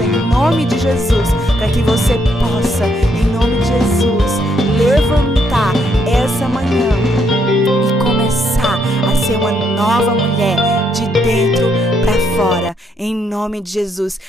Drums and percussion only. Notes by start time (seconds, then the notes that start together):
0.13 closed hi-hat
0.32 kick, closed hi-hat
0.52 closed hi-hat
0.71 snare, closed hi-hat
0.91 closed hi-hat
1.10 kick, closed hi-hat
1.29 kick, closed hi-hat
1.49 kick, closed hi-hat
1.68 closed hi-hat
1.87 snare, closed hi-hat
2.07 kick, snare, closed hi-hat
2.26 kick, closed hi-hat
2.45 closed hi-hat
2.64 snare, closed hi-hat
2.84 closed hi-hat
3.03 kick, snare, closed hi-hat
3.22 kick, snare, closed hi-hat
3.42 kick, closed hi-hat
3.61 closed hi-hat
3.81 snare, closed hi-hat
4.00 closed hi-hat
4.20 kick, snare, closed hi-hat
4.39 closed hi-hat
4.58 snare, closed hi-hat
4.77 snare, closed hi-hat
4.97 kick, closed hi-hat
5.16 kick, closed hi-hat
5.36 kick, closed hi-hat
5.55 closed hi-hat
5.75 snare, closed hi-hat
5.94 kick, closed hi-hat
6.13 kick, closed hi-hat
6.33 closed hi-hat
6.52 snare
6.66 snare
6.79 snare
6.91 kick, snare
7.04 snare
7.18 snare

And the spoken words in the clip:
em nome de Jesus, para que você possa, em nome de Jesus, levantar essa manhã e começar a ser uma nova mulher de dentro para fora, em nome de Jesus.